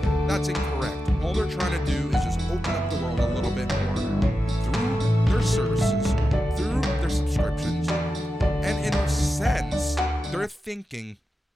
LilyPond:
<<
  \new Staff \with { instrumentName = "String section" } { \time 4/4 \key d \major \tempo 4 = 115 << { <fis' a'' d'''>1 | <fis' b'' e'''>1 | <a' cis''' e'''>1 | <a' fis'' a''>1~ |
<a' fis'' a''>1 | } \\ { d''1 | e''1~ | e''1 | d'1~ |
d'1 | } >> }
  \new Staff \with { instrumentName = "Upright piano" } { \time 4/4 \key d \major a'2 r2 | fis''4 e''4 d''4 cis''4 | cis''2 r4 e''4 | d''4 cis''4 d''4 d''4 |
d''4 d''4 fis''8 d''8 fis''4 | }
  \new Staff \with { instrumentName = "Steel-string acoustic guitar" } { \time 4/4 \key d \major <a d' fis'>8 d'8 fis'8 a8 fis'8 d'8 a8 fis'8 | <e fis'>8 e'8 fis'8 b8 fis'8 e'8 b8 fis'8 | <e a'>8 cis'8 a'8 a8 a'8 cis'8 a8 a'8 | r1 |
r1 | }
  \new Staff \with { instrumentName = "Nylon-string guitar" } { \time 4/4 \key d \major <d a d' fis'>8 d'8 a8 d'8 a8 fis'8 a8 d'8 | e,8 e'8 b8 e'8 b8 fis'8 b8 e'8 | a,8 cis'8 a8 cis'8 a8 a'8 a8 cis'8 | <d fis'>8 d'8 a8 d'8 a8 d'8 fis'8 d'8 |
<d fis'>8 d'8 a8 d'8 a8 d'8 fis'8 d'8 | }
  \new Staff \with { instrumentName = "Upright bass" } { \clef bass \time 4/4 \key d \major d,4 cis,8 d,8 d,8 d,8 cis,8 d,8 | e,,4 fis,,8 e,,8 fis,,8 g,,8 fis,,8 g,,8 | a,,4 g,,8 a,,8 a,,8 a,,8 g,,8 cis,8 | d,8. cis,16 b,,8 cis,8 d,8 e,4 r8 |
d,8. b,,16 cis,8 d,8. r16 d,4 r8 | }
  \new DrumStaff \with { instrumentName = "Drums" } \drummode { \time 4/4 bd8 tamb8 hc8 tamb8 bd8 tamb8 hc8 tamb8 | bd8 tamb8 hc8 tamb8 bd8 tamb8 hc8 tamb8 | bd8 tamb8 hc8 tamb8 <bd sn>16 sn8 tommh16 toml8 tomfh16 tomfh16 | bd8 tamb8 hc8 tamb8 bd8 tamb8 hc8 tamb8 |
bd8 tamb8 hc8 tamb8 bd8 tamb8 hc8 tamb8 | }
>>